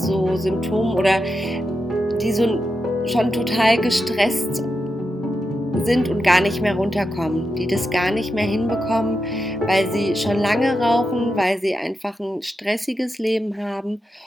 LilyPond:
<<
  \new Staff \with { instrumentName = "Felt piano" } { \time 4/4 \key d \lydian \tempo 4 = 64 r4 d''4 gis'4 b'4 | a'2 gis'4. r8 | r4 e''4 a'4 b'4 | }
  \new Staff \with { instrumentName = "Felt piano" } { \clef bass \time 4/4 \key d \lydian e,16 gis16 <b e'>16 b,8 gis16 <b e'>16 b,16 gis16 b,16 <b e'>16 gis8 b,16 <b e'>16 gis16 | fis,16 fis16 <a d'>16 cis8 fis16 <a d'>16 cis16 e,16 fis16 <b e'>16 b,8 fis16 <b e'>16 b,16 | \tuplet 3/2 { d,8 d'8 a,8 d'8 e'8 a8 a,8 d'8 a,8 d'8 e'8 a8 } | }
>>